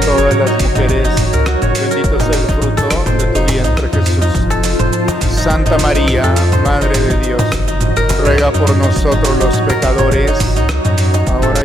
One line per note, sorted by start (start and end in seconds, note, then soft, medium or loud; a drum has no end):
0.00 0.13 F#1 medium
0.00 0.46 D#4 medium
0.00 2.04 F#4 loud
0.00 1.16 A#4 medium
0.00 0.18 C#5 medium
0.00 2.04 C#5 loud
0.00 2.04 D#5 medium
0.00 2.04 A#5 medium
0.00 open hi-hat loud
0.00 cabasa medium
0.18 0.28 F#1 loud
0.18 1.33 C#5 medium
0.18 cabasa soft
0.31 mid tom medium
0.31 cabasa soft
0.47 0.75 D#4 medium
0.47 cabasa soft
0.60 0.99 F#1 medium
0.60 kick medium
0.60 open hi-hat medium
0.60 cabasa medium
0.75 1.04 D#4 medium
0.75 mid tom medium
0.75 cabasa soft
0.89 kick loud
0.89 cabasa soft
1.04 1.27 F#1 loud
1.04 2.19 D#4 medium
1.04 cabasa soft
1.17 kick medium
1.17 mid tom medium
1.17 open hi-hat loud
1.17 cabasa medium
1.33 1.56 C#2 loud
1.33 1.91 A#4 medium
1.33 cabasa soft
1.46 2.93 F#4 medium
1.46 cross-stick medium
1.46 cabasa soft
1.62 1.73 F#1 medium
1.62 2.77 C#5 medium
1.62 mid tom medium
1.62 cabasa soft
1.75 open hi-hat medium
1.75 cabasa medium
1.91 2.83 A#4 medium
1.91 cabasa soft
2.04 2.44 F1 loud
2.04 6.65 F4 medium
2.04 kick loud
2.04 cabasa soft
2.20 2.48 D#4 medium
2.20 cajon slap medium
2.20 mid tom medium
2.20 cabasa soft
2.33 cajon slap medium
2.33 open hi-hat medium
2.33 cabasa medium
2.41 6.66 C5 medium
2.49 2.59 F1 loud
2.49 3.35 D#4 medium
2.49 kick loud
2.49 cabasa soft
2.62 mid tom medium
2.62 cabasa soft
2.77 4.09 A4 loud
2.77 cajon bass medium
2.77 cabasa soft
2.86 11.62 D#5 medium
2.91 3.30 F1 medium
2.91 kick medium
2.91 cross-stick medium
2.91 open hi-hat medium
2.91 cabasa medium
3.06 4.25 C5 medium
3.06 cajon slap medium
3.06 mid tom medium
3.06 cabasa soft
3.17 6.66 A5 medium
3.17 cabasa soft
3.35 3.65 F1 loud
3.35 3.64 D#4 medium
3.35 cabasa soft
3.48 cajon bass loud
3.48 cajon slap medium
3.48 mid tom medium
3.48 open hi-hat medium
3.48 cabasa medium
3.64 3.87 C2 medium
3.64 3.92 D#4 medium
3.64 cabasa soft
3.77 cross-stick medium
3.77 cabasa soft
3.93 4.31 F2 medium
3.93 4.21 D#4 medium
3.93 mid tom medium
3.93 cabasa soft
4.06 open hi-hat loud
4.06 cabasa medium
4.22 5.08 D#4 medium
4.22 cabasa soft
4.35 4.75 F1 loud
4.35 kick loud
4.35 mid tom medium
4.35 cabasa soft
4.50 5.82 A4 loud
4.50 cajon slap medium
4.50 cabasa soft
4.64 cajon slap medium
4.64 open hi-hat medium
4.64 cabasa medium
4.79 4.90 F1 loud
4.79 5.98 C5 medium
4.79 mid tom medium
4.79 cabasa soft
4.93 cabasa soft
5.08 5.37 D#4 medium
5.08 cajon bass loud
5.08 cajon slap soft
5.08 cabasa soft
5.21 5.61 F1 loud
5.21 kick loud
5.21 mid tom medium
5.21 open hi-hat medium
5.21 cabasa medium
5.37 5.66 D#4 medium
5.37 cabasa soft
5.50 kick loud
5.50 cabasa soft
5.66 5.96 F1 loud
5.66 5.94 D#4 medium
5.66 mid tom medium
5.66 cabasa soft
5.79 kick medium
5.79 open hi-hat medium
5.79 cabasa medium
5.95 6.17 C2 medium
5.95 6.81 D#4 medium
5.95 cabasa soft
6.08 cross-stick medium
6.08 mid tom medium
6.08 cabasa soft
6.23 6.61 F2 loud
6.23 7.56 A4 loud
6.23 cabasa soft
6.36 open hi-hat medium
6.36 cabasa medium
6.52 7.71 C5 medium
6.52 cajon slap medium
6.52 mid tom medium
6.52 cabasa soft
6.65 7.05 F#1 loud
6.65 11.27 F#4 medium
6.65 kick loud
6.65 cabasa soft
6.81 7.10 D#4 medium
6.81 cajon slap medium
6.81 cabasa soft
6.89 11.27 C#5 medium
6.94 cajon slap medium
6.94 mid tom medium
6.94 open hi-hat medium
6.94 cabasa medium
7.10 7.21 F#1 loud
7.10 7.39 D#4 medium
7.10 kick loud
7.10 cabasa soft
7.23 cabasa soft
7.39 7.67 D#4 medium
7.39 cajon bass medium
7.39 mid tom medium
7.39 cabasa soft
7.50 7.92 F#1 loud
7.50 11.27 A#5 medium
7.50 kick medium
7.50 cross-stick medium
7.50 open hi-hat medium
7.50 cabasa medium
7.67 8.54 D#4 medium
7.67 cajon slap medium
7.67 cabasa soft
7.81 mid tom medium
7.81 cabasa soft
7.96 8.27 F#1 medium
7.96 9.24 A#4 loud
7.96 cabasa soft
8.09 cajon bass loud
8.09 cajon slap medium
8.09 open hi-hat medium
8.09 cabasa medium
8.25 8.48 C#2 medium
8.25 9.40 C#5 medium
8.25 mid tom medium
8.25 cabasa soft
8.38 cross-stick medium
8.38 cabasa soft
8.54 8.92 F#2 loud
8.54 8.83 D#4 medium
8.54 cabasa soft
8.67 mid tom medium
8.67 open hi-hat medium
8.67 cabasa medium
8.83 9.12 D#4 medium
8.83 cabasa soft
8.96 9.36 F#1 loud
8.96 kick loud
8.96 cabasa soft
9.12 9.41 D#4 medium
9.12 cajon slap medium
9.12 mid tom medium
9.12 cabasa soft
9.24 cajon slap medium
9.24 open hi-hat medium
9.24 cabasa medium
9.40 9.51 F#1 loud
9.40 10.27 D#4 medium
9.40 cabasa soft
9.53 mid tom medium
9.53 cabasa soft
9.69 10.97 A#4 loud
9.69 cajon bass medium
9.69 cajon slap soft
9.69 cabasa soft
9.82 10.22 F#1 medium
9.82 kick loud
9.82 open hi-hat medium
9.82 cabasa medium
9.98 11.13 C#5 medium
9.98 cajon slap medium
9.98 mid tom medium
9.98 cabasa soft
10.11 kick loud
10.11 cabasa soft
10.27 10.58 F#1 loud
10.27 10.56 D#4 medium
10.27 cabasa soft
10.40 kick medium
10.40 mid tom medium
10.40 open hi-hat medium
10.40 cabasa medium
10.56 10.79 C#2 medium
10.56 10.85 D#4 medium
10.56 cabasa soft
10.69 cross-stick medium
10.69 cabasa soft
10.85 11.23 F#2 loud
10.85 11.14 D#4 medium
10.85 mid tom medium
10.85 cabasa soft
10.98 open hi-hat medium
10.98 cabasa medium
11.14 11.62 D#4 medium
11.14 cajon slap medium
11.14 cabasa soft
11.27 11.62 F1 loud
11.27 kick loud
11.27 cabasa soft
11.42 11.62 A4 medium
11.42 cajon slap medium
11.42 mid tom medium
11.42 cabasa soft
11.56 cajon slap medium
11.56 open hi-hat medium
11.56 cabasa medium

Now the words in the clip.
todas las mujeres. Bendito es el fruto de tu vientre Jesús. Santa María, Madre de Dios, ruega por nosotros los pecadores, ahora